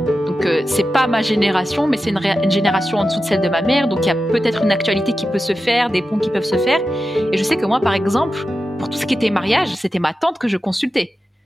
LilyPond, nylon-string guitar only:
\new Staff \with { instrumentName = "Nylon-string guitar" } { \time 3/4 \key g \major \tempo 4 = 92 d8 b8 d8 a8 fis'8 d8 | e8 b8 d'8 b'8 g'8 b8 | e8 c'8 e'8 g'8 e'8 c'8 | d8 a8 fis'8 d8 a8 fis'8 |
g,8 d8 b8 d'8 b8 d8 | }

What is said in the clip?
Donc c'est pas ma génération, mais c'est une, une, génération en dessous de celle de ma mère. Donc il y a peut-être une actualité qui peut se faire, des ponts qui peuvent se faire. Et je sais que moi, par exemple, pour tout ce qui était mariage, c'était ma tante que je consultais